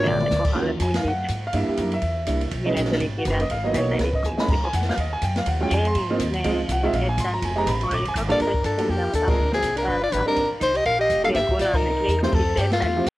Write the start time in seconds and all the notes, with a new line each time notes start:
0.06 A#1 D5, mid tom
0.20 mid tom
0.31 D2, snare, hi-hat pedal
0.45 kick, crash
0.55 D#2 F#3 A#3 C#4 F4
0.80 F2 G#5, kick, hi-hat pedal, ride
0.94 F5, snare, ride
1.04 F#2 F#5, kick
1.28 G#2, kick, hi-hat pedal, ride
1.47 F5
1.53 G2 G3 A#3 D4 E4 E5, kick, ride
1.68 G4, muted upright bass stroke
1.77 F#2 A#4, kick, hi-hat pedal, ride
1.92 E5, ride
2.02 E2, kick, ride
2.27 C2 G3 A#3 D4 E4, kick, hi-hat pedal, ride
2.41 ride
2.51 B1, kick, ride
2.65 F#3 G#3 C#4 D#4
2.76 A#1, kick, hi-hat pedal, ride
2.85 snare
2.92 snare
3.00 G#1, kick, ride
3.18 F#4
3.25 F#1 B4, kick, hi-hat pedal, ride
3.40 D#5, ride
3.49 G#1 F5, kick, ride
3.64 F#3 A#3 B3 D#4 D#5
3.74 B1 C#5, kick, hi-hat pedal, ride
3.91 A#4
3.99 C#2 B4, kick, snare, ride
4.13 D#5, kick
4.23 D#2 G#5, hi-hat pedal
4.37 G#3 A#3 C#4 D#4 B5, muted upright bass stroke, snare
4.48 F#2 A#5, kick, crash
4.63 G#5, muted upright bass stroke
4.73 F2 F#5, kick, hi-hat pedal, ride
4.82 snare
4.89 F5, snare
4.97 D#2 D#5, kick, ride
5.13 G#5
5.21 F#2 G5, kick, hi-hat pedal, ride
5.36 F5, snare, ride
5.46 D#2 F#5, kick, ride
5.61 F#3 G#3 C#4 F4 G5
5.71 F2 G#5, kick, hi-hat pedal, ride
5.85 C6, ride
5.95 G#2, kick, ride
6.10 A#3 C4 D#4 F4
6.19 D#2, kick, hi-hat pedal, ride
6.33 ride
6.44 C#2 G#3 C4 D#4 F4, kick, ride
6.69 C2 F#5, kick, hi-hat pedal, ride
6.83 G#3 C4 D#4 F4 E5
6.93 A#1 F5, kick, ride
7.09 G#5
7.18 G#1 C6, kick, hi-hat pedal, ride
7.34 A#5
7.42 F1 G#5, kick, ride
7.56 G#3 B3 D#4 G4 A#5
7.66 A1 B5, kick, hi-hat pedal, ride
7.81 C#6, ride
7.91 A#1 D6, kick, ride
7.99 G#1
8.05 F1 G#5, ride
8.15 G#1, kick, hi-hat pedal, ride
8.28 G2 A#3 D4 F4 A4 D5, ride
8.39 G1 D4 A#4, kick, ride
8.54 kick
8.63 G2 D4 A4, kick, hi-hat pedal, ride
8.78 G3 A#3 D4 F4 A4, ride
8.88 F2 A#3 G4, kick
9.12 D#2 D4 A4, kick, hi-hat pedal, ride
9.27 G#3 C4 D4 F4 G#4 A#4, kick, crash
9.39 D2
9.51 C4 G#4, snare
9.62 C2, kick, hi-hat pedal, ride
9.76 D4 A#4, ride
9.87 G1 D4 B4, kick
10.01 F4 D5
10.10 G#1 D4 B4, kick, hi-hat pedal, ride
10.26 G3 C4 D4 D#4 A#4, muted upright bass stroke
10.36 G1, kick, ride
10.51 muted upright bass stroke
10.60 C2 D#4 C5, kick, hi-hat pedal, ride
10.75 G4 D#5, ride
10.85 A#1 A#4 F5, kick, ride
10.99 G4 D#5
11.10 F1, kick, hi-hat pedal, ride
11.23 G3 A#3 D4 F4 A4 F5, ride
11.33 G1 G4 E5, kick, snare, ride
11.49 muted upright bass stroke, kick
11.58 A1 F4 D5, kick, hi-hat pedal, ride
11.73 D#4 A#4, kick, crash
11.83 C2
12.08 E2, hi-hat pedal
12.21 F3 A3 C4 D#4 E4 G4 C5, snare
12.31 F2 C4 A4, kick, crash
12.56 G2 C4 G4, kick, hi-hat pedal, ride
12.70 A3 F4, snare, ride
12.82 E2, kick, ride
12.96 F3 A3 C4 E4 G4